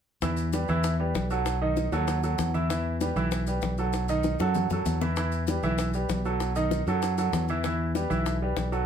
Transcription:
0.22 0.65 E2 medium
0.22 0.47 E3 medium
0.22 0.48 E4 medium
0.22 0.48 E5 medium
0.22 high bongo medium
0.22 maracas medium
0.37 maracas medium
0.53 0.66 G3 medium
0.53 0.66 G4 medium
0.53 0.66 B4 medium
0.53 high bongo medium
0.53 maracas medium
0.68 1.12 E2 medium
0.68 0.94 E3 medium
0.68 0.94 E4 medium
0.68 0.94 E5 medium
0.68 maracas soft
0.84 high bongo medium
0.84 maracas medium
0.99 1.25 G3 medium
0.99 1.25 G4 medium
0.99 1.25 B4 medium
1.15 1.87 B1 medium
1.15 high bongo medium
1.15 low bongo medium
1.15 maracas medium
1.30 1.56 F#3 medium
1.30 1.56 F#4 medium
1.30 1.56 A4 medium
1.30 maracas soft
1.46 high bongo medium
1.46 maracas medium
1.62 1.87 D#3 medium
1.62 1.87 D#4 medium
1.62 1.87 D#5 medium
1.77 high bongo medium
1.77 maracas medium
1.92 2.35 D#2 medium
1.92 2.18 F#3 medium
1.92 2.18 F#4 medium
1.92 2.18 A4 medium
1.92 high bongo soft
1.92 maracas soft
2.08 high bongo medium
2.08 maracas medium
2.23 2.49 F#3 medium
2.23 2.49 F#4 medium
2.23 2.49 A4 medium
2.23 high bongo soft
2.23 maracas medium
2.38 3.11 E2 medium
2.38 high bongo medium
2.38 low bongo medium
2.38 maracas medium
2.54 2.67 E3 medium
2.54 2.67 E4 medium
2.54 2.67 E5 medium
2.54 high bongo soft
2.54 maracas soft
2.70 2.95 E3 medium
2.70 2.95 E4 medium
2.70 2.95 E5 medium
2.70 high bongo medium
2.70 maracas medium
3.01 3.14 G3 medium
3.01 3.14 G4 medium
3.01 3.14 B4 medium
3.01 high bongo medium
3.01 maracas medium
3.16 3.59 B1 medium
3.16 3.42 E3 medium
3.16 3.42 E4 medium
3.16 3.42 E5 medium
3.16 maracas soft
3.31 high bongo medium
3.31 maracas medium
3.47 3.73 G3 medium
3.47 3.73 G4 medium
3.47 3.73 B4 medium
3.47 maracas medium
3.62 4.34 B1 medium
3.62 high bongo medium
3.62 low bongo medium
3.62 maracas medium
3.78 4.04 F#3 medium
3.78 4.04 F#4 medium
3.78 4.04 A4 medium
3.78 maracas soft
3.93 high bongo medium
3.93 maracas medium
4.08 4.34 D#3 medium
4.08 4.35 D#4 medium
4.08 4.35 D#5 medium
4.08 maracas medium
4.23 high bongo medium
4.23 maracas medium
4.39 4.68 F#2 medium
4.39 4.66 F#3 medium
4.39 4.66 F#4 medium
4.39 4.66 A4 medium
4.39 high bongo medium
4.39 maracas soft
4.54 low bongo medium
4.54 maracas medium
4.70 4.85 F#2 medium
4.70 4.97 F#3 medium
4.70 4.97 F#4 medium
4.70 4.97 A4 medium
4.70 low bongo medium
4.70 maracas medium
4.86 5.58 E2 medium
4.86 low bongo medium
4.86 maracas medium
5.01 5.14 E3 medium
5.01 5.15 E4 medium
5.01 5.15 E5 medium
5.01 low bongo medium
5.01 maracas soft
5.16 5.42 E3 medium
5.16 5.43 E4 medium
5.16 5.43 E5 medium
5.16 high bongo medium
5.16 maracas medium
5.32 maracas medium
5.47 5.61 G3 medium
5.47 5.61 G4 medium
5.47 5.61 B4 medium
5.47 high bongo medium
5.47 maracas medium
5.63 6.06 B1 medium
5.63 5.89 E3 medium
5.63 5.89 E4 medium
5.63 5.89 E5 medium
5.63 maracas soft
5.78 high bongo medium
5.78 maracas medium
5.94 6.20 G3 medium
5.94 6.20 G4 medium
5.94 6.20 B4 medium
5.94 maracas medium
6.09 6.81 B1 medium
6.09 high bongo medium
6.09 low bongo medium
6.09 maracas medium
6.25 6.51 F#3 medium
6.25 6.51 F#4 medium
6.25 6.51 A4 medium
6.25 maracas soft
6.40 high bongo medium
6.40 maracas medium
6.56 6.81 D#3 medium
6.56 6.81 D#4 medium
6.56 6.81 D#5 medium
6.56 maracas medium
6.71 high bongo medium
6.71 maracas medium
6.87 7.30 F#2 loud
6.87 7.13 F#3 medium
6.87 7.13 F#4 medium
6.87 7.13 A4 medium
6.87 high bongo soft
6.87 maracas soft
7.02 high bongo medium
7.02 maracas medium
7.18 7.43 F#3 medium
7.18 7.43 F#4 medium
7.18 7.43 A4 medium
7.18 high bongo soft
7.18 maracas medium
7.33 8.05 E2 medium
7.33 high bongo medium
7.33 low bongo medium
7.33 maracas medium
7.48 7.62 E3 medium
7.48 7.62 E4 medium
7.48 7.62 E5 medium
7.48 high bongo soft
7.48 maracas soft
7.64 7.90 E3 medium
7.64 7.90 E4 medium
7.64 7.90 E5 medium
7.64 high bongo medium
7.64 maracas medium
7.95 8.08 G3 medium
7.95 8.08 G4 medium
7.95 8.08 B4 medium
7.95 high bongo medium
7.95 maracas medium
8.10 8.53 B1 medium
8.10 8.35 E3 medium
8.10 8.35 E4 medium
8.10 8.36 E5 medium
8.10 maracas soft
8.26 high bongo medium
8.26 maracas medium
8.42 8.67 G3 medium
8.42 8.67 G4 medium
8.42 8.67 B4 medium
8.57 8.86 B1 medium
8.57 high bongo medium
8.57 low bongo medium
8.57 maracas medium
8.72 8.86 F#3 medium
8.72 8.86 F#4 medium
8.72 8.86 A4 medium
8.72 maracas soft

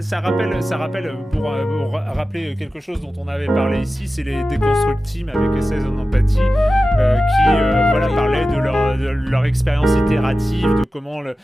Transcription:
0.00 0.51 G#2 medium
0.26 0.50 F#3 medium
0.26 0.51 C#4 medium
0.26 0.51 F4 medium
0.26 0.51 A#4 medium
0.53 1.31 A#2 medium
1.10 1.26 F#4 soft
1.33 2.11 G#2 medium
1.39 1.90 A#4 medium
2.14 2.64 G2 medium
2.68 muted upright bass stroke soft
2.95 3.72 F2 medium
3.47 3.71 G#3 medium
3.47 3.71 C4 medium
3.47 3.72 E4 medium
3.47 3.72 A#4 medium
3.75 4.52 C2 medium
4.31 4.54 F4 medium
4.55 5.31 G#1 medium
4.61 4.90 G#4 medium
5.34 6.10 F1 medium
5.34 5.81 G#3 medium
5.34 5.81 D#4 medium
5.34 5.81 G4 medium
5.34 5.81 A#4 medium
6.12 6.89 G1 medium
6.37 6.57 C5 medium
6.55 6.71 D#5 medium
6.70 6.85 G5 medium
6.83 6.97 F5 medium
6.91 7.68 G#1 medium
6.96 7.16 D#5 medium
7.15 7.34 F5 medium
7.33 7.56 G5 loud
7.45 7.68 G#3 medium
7.45 7.68 D#4 medium
7.45 7.68 G4 medium
7.45 7.69 A#4 medium
7.54 7.74 E5 medium
7.71 8.47 A#1 medium
7.71 7.94 F5 medium
7.93 8.12 C5 medium
8.11 8.36 G#4 medium
8.35 8.56 F4 medium
8.49 9.25 C2 medium
8.54 8.72 D#4 medium
8.73 8.89 G#4 medium
9.27 10.04 B1 medium
9.82 10.05 G#3 medium
9.82 10.05 D#4 medium
9.82 10.06 G4 medium
9.82 10.06 A#4 medium
10.07 10.84 A#1 medium
10.62 10.84 G#3 medium
10.62 10.84 D#4 medium
10.62 10.84 G4 medium
10.62 10.84 A#4 medium

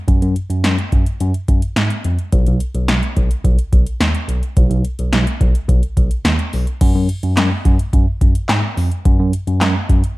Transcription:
0.08 0.20 F#2 loud
0.08 kick loud
0.08 closed hi-hat medium
0.22 0.34 F#2 medium
0.22 closed hi-hat medium
0.36 closed hi-hat medium
0.50 0.62 F#2 medium
0.50 closed hi-hat medium
0.64 0.76 F#2 medium
0.64 snare loud
0.64 closed hi-hat medium
0.78 closed hi-hat soft
0.92 1.04 F#2 medium
0.92 kick medium
0.92 closed hi-hat medium
1.06 closed hi-hat medium
1.20 1.32 F#2 loud
1.20 closed hi-hat medium
1.34 closed hi-hat medium
1.48 1.60 F#2 loud
1.48 kick medium
1.48 closed hi-hat medium
1.62 closed hi-hat medium
1.76 1.88 G#2 medium
1.76 snare loud
1.76 closed hi-hat medium
1.90 closed hi-hat medium
2.04 2.16 F2 medium
2.04 closed hi-hat medium
2.19 closed hi-hat soft
2.32 2.44 B1 loud
2.32 kick loud
2.32 closed hi-hat medium
2.46 2.58 B1 loud
2.46 closed hi-hat medium
2.60 closed hi-hat medium
2.74 2.86 B1 medium
2.74 closed hi-hat medium
2.88 3.00 B1 medium
2.88 snare loud
2.88 closed hi-hat medium
3.03 closed hi-hat soft
3.17 3.28 B1 medium
3.17 kick medium
3.17 closed hi-hat medium
3.31 closed hi-hat medium
3.45 3.56 B1 loud
3.45 kick medium
3.45 closed hi-hat medium
3.59 closed hi-hat medium
3.73 3.84 B1 medium
3.73 kick medium
3.73 closed hi-hat medium
3.86 closed hi-hat medium
4.01 4.12 D#2 medium
4.01 snare loud
4.01 closed hi-hat medium
4.15 closed hi-hat medium
4.29 4.40 B1 medium
4.29 closed hi-hat medium
4.43 closed hi-hat soft
4.57 4.69 B1 loud
4.57 kick loud
4.57 closed hi-hat medium
4.71 4.83 B1 loud
4.71 closed hi-hat medium
4.85 closed hi-hat medium
4.99 5.11 B1 medium
4.99 closed hi-hat medium
5.13 5.25 B1 loud
5.13 snare loud
5.13 closed hi-hat medium
5.27 closed hi-hat soft
5.41 5.53 B1 loud
5.41 kick medium
5.41 closed hi-hat medium
5.55 closed hi-hat medium
5.69 5.81 B1 loud
5.69 kick medium
5.69 closed hi-hat medium
5.83 closed hi-hat medium
5.97 6.09 B1 medium
5.97 kick medium
5.97 closed hi-hat medium
6.11 closed hi-hat medium
6.25 6.37 D#2 loud
6.25 snare loud
6.25 closed hi-hat medium
6.39 closed hi-hat soft
6.53 6.65 B1 medium
6.53 open hi-hat medium
6.67 closed hi-hat soft
6.81 6.93 F#2 loud
6.81 kick loud
6.81 closed hi-hat medium
6.81 crash loud
6.95 7.07 F#2 loud
7.09 closed hi-hat medium
7.23 7.35 F#2 loud
7.23 closed hi-hat medium
7.37 7.49 F#2 loud
7.37 snare loud
7.37 clap medium
7.37 closed hi-hat medium
7.65 7.77 F#2 loud
7.65 kick loud
7.65 closed hi-hat medium
7.79 closed hi-hat medium
7.93 8.05 F#2 loud
7.93 kick medium
7.93 closed hi-hat medium
8.21 8.33 F#2 medium
8.21 kick loud
8.21 closed hi-hat medium
8.35 closed hi-hat medium
8.49 8.61 G#2 medium
8.49 snare loud
8.49 clap medium
8.49 closed hi-hat medium
8.77 8.89 F2 medium
8.77 open hi-hat medium
8.91 closed hi-hat soft
9.05 9.17 F#2 loud
9.05 kick loud
9.05 closed hi-hat medium
9.19 9.31 F#2 loud
9.33 closed hi-hat medium
9.47 9.59 F#2 medium
9.47 closed hi-hat medium
9.61 9.73 F#2 loud
9.61 snare loud
9.61 clap medium
9.61 closed hi-hat medium
9.89 10.01 F#2 loud
9.89 kick loud
9.89 closed hi-hat medium
10.04 closed hi-hat medium

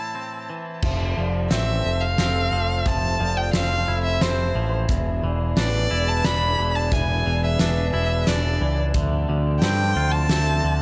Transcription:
0.00 0.49 A2 soft
0.00 0.48 E3 soft
0.00 0.14 C4 soft
0.00 0.83 E4 medium
0.00 0.46 A5 medium
0.15 0.83 C4 soft
0.50 0.83 E3 soft
0.82 1.13 F1 medium
0.82 4.85 F3 medium
0.82 1.16 F3 medium
0.82 4.85 C4 medium
0.82 4.85 A4 medium
0.82 1.17 E5 medium
0.82 kick medium
0.82 crash medium
1.17 1.47 F1 medium
1.17 2.51 F3 medium
1.17 1.51 D5 medium
1.51 1.81 A1 medium
1.51 2.18 C4 medium
1.51 2.19 C5 medium
1.51 2.02 E5 medium
1.51 snare medium
1.51 closed hi-hat medium
1.85 2.15 F1 medium
2.01 2.89 F5 medium
2.18 2.48 F1 medium
2.18 3.53 C4 medium
2.18 2.86 E6 medium
2.18 snare medium
2.18 closed hi-hat medium
2.52 2.82 F1 medium
2.52 2.85 F3 medium
2.86 3.16 F1 medium
2.86 3.19 F3 medium
2.86 3.20 E5 medium
2.86 3.39 A5 medium
2.86 kick loud
2.86 closed hi-hat medium
3.20 3.50 F1 medium
3.20 4.54 F3 medium
3.20 3.54 D5 medium
3.37 3.54 G5 medium
3.53 3.84 F1 medium
3.53 4.20 C4 medium
3.53 4.22 C5 medium
3.53 4.01 F5 medium
3.53 snare medium
3.53 closed hi-hat medium
3.88 4.18 F1 medium
3.88 5.60 E4 medium
4.05 4.24 E5 medium
4.21 4.51 F1 medium
4.21 4.89 C4 medium
4.21 4.73 C5 medium
4.21 4.88 E5 medium
4.21 snare medium
4.21 closed hi-hat medium
4.55 4.85 A1 medium
4.55 4.89 F3 medium
4.89 5.19 E1 medium
4.89 6.58 E2 medium
4.89 8.91 E3 medium
4.89 8.91 B3 medium
4.89 10.81 D4 medium
4.89 8.91 G#4 medium
4.89 5.23 E5 medium
4.89 kick medium
4.89 closed hi-hat medium
5.23 5.53 E1 medium
5.23 6.57 E3 medium
5.23 5.57 D5 medium
5.56 5.87 A1 medium
5.56 6.24 D4 medium
5.56 6.24 B4 medium
5.56 6.10 D5 medium
5.56 snare medium
5.56 closed hi-hat medium
5.91 6.21 E1 medium
5.91 7.60 E4 medium
6.08 6.26 A5 medium
6.24 6.55 E1 medium
6.24 7.60 D4 medium
6.24 6.92 D5 medium
6.24 6.77 B5 loud
6.24 snare medium
6.24 closed hi-hat medium
6.58 6.88 E1 medium
6.58 7.25 E3 medium
6.75 6.94 A5 medium
6.92 7.22 E1 medium
6.92 8.61 E2 medium
6.92 7.26 E5 medium
6.92 7.43 G#5 medium
6.92 kick loud
6.92 closed hi-hat medium
7.26 7.56 E1 medium
7.26 8.60 E3 medium
7.26 7.60 D5 medium
7.44 7.90 E5 medium
7.59 7.90 E1 medium
7.59 8.28 D4 medium
7.59 8.27 B4 medium
7.59 snare medium
7.59 closed hi-hat medium
7.93 8.24 E1 medium
7.93 8.95 E4 medium
7.93 8.29 E5 medium
8.27 8.57 E1 medium
8.27 9.62 D4 medium
8.27 8.95 D5 medium
8.27 8.78 D5 medium
8.27 snare medium
8.27 closed hi-hat medium
8.61 8.91 C#2 medium
8.61 8.95 E3 medium
8.94 9.25 D2 medium
8.94 9.28 D3 medium
8.94 10.81 F3 medium
8.94 10.81 C4 medium
8.94 10.81 A4 medium
8.94 9.29 E5 medium
8.94 kick loud
8.94 closed hi-hat medium
9.29 9.59 D2 medium
9.29 10.63 D3 medium
9.29 9.63 D5 medium
9.61 9.92 G2 medium
9.61 10.30 C4 medium
9.61 10.30 C5 medium
9.61 10.14 G5 medium
9.61 snare medium
9.61 closed hi-hat medium
9.96 10.26 D2 medium
9.96 10.81 F4 medium
10.12 10.81 A5 loud
10.29 10.60 D2 medium
10.29 10.81 C4 medium
10.29 10.81 E5 medium
10.29 snare medium
10.29 closed hi-hat medium
10.64 10.81 D2 medium
10.64 10.81 D3 medium

